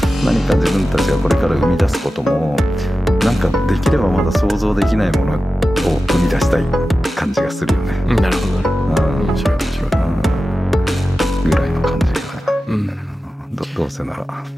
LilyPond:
<<
  \new Staff \with { instrumentName = "Soft synth lead" } { \time 4/4 \key fis \minor \tempo 4 = 94 r8. a'8 r16 b'8 cis''16 r16 b'16 r8. cis''16 r16 | r8. a'8 r16 b'8 cis''16 r8 d''16 r8 e''16 r16 | r8. a'8 r16 b'8 cis''16 r16 b'16 r8. cis''16 r16 | r8. a'8 r16 b'8 cis''16 r8 d''16 r8 e''16 r16 |
r8. a'8 r16 b'8 cis''16 r16 b'16 r8. cis''16 r16 | }
  \new Staff \with { instrumentName = "Synth pluck" } { \time 4/4 \key fis \minor <fis cis' a'>16 r8 <fis cis' a'>8. <fis cis' a'>8 <e cis' gis'>8 <e cis' gis'>16 r8. <e cis' gis'>16 r16 | <fis cis' a'>16 r8 <fis cis' a'>8. <fis cis' a'>8 <fis e' gis'>8 <fis e' gis'>16 r8. <fis e' gis'>16 r16 | <fis cis' a'>16 r8 <fis cis' a'>8. <fis cis' a'>8 <e cis' gis'>8 <e cis' gis'>16 r8. <e cis' gis'>16 r16 | <fis cis' a'>16 r8 <fis cis' a'>8. <fis cis' a'>8 <fis e' gis'>8 <fis e' gis'>16 r8. <fis e' gis'>16 r16 |
<fis cis' a'>16 r8 <fis cis' a'>8. <fis cis' a'>8 <e cis' gis'>8 <e cis' gis'>16 r4 r16 | }
  \new Staff \with { instrumentName = "Analog synth bass" } { \clef bass \time 4/4 \key fis \minor fis,,4. fis,,8 e,,8. e,,16 r4 | fis,,4. fis,,8 e,,8. e,,8. gis,,8 | fis,,4. fis,,8 e,,8. e,,16 r4 | fis,,4. fis,,8 e,,8. e,,8. gis,,8 |
fis,,4. fis,,8 e,,8. e,,16 r4 | }
  \new DrumStaff \with { instrumentName = "Drums" } \drummode { \time 4/4 <cymc hh bd>8. bd16 <hh ss sn>8 <ss sn>8 <hh bd>8. bd16 <hh ss sn>4 | <hh bd>8. bd16 <hh ss sn>4 <hh bd>8. bd16 <hh ss>8 bd8 | <hh bd>8. bd16 <hh ss sn>8 <ss sn>8 <hh bd>8. bd16 <hh ss sn>4 | <hh bd>8. bd16 <hh ss sn>4 <hh bd>8. bd16 <hh sn>8 bd8 |
<hh bd>8. bd16 <hh ss sn>8 <ss sn>8 <hh bd>8. bd16 <hh ss sn>4 | }
>>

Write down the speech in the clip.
何か自分たちがこれから生み出すこともなんかできればまだ想像できないものを生み出したい感じがするよね。うん。なるほど、なるほど。うん面白い面白い。うんぐらいの感じがいいんだよな、どどうせなら。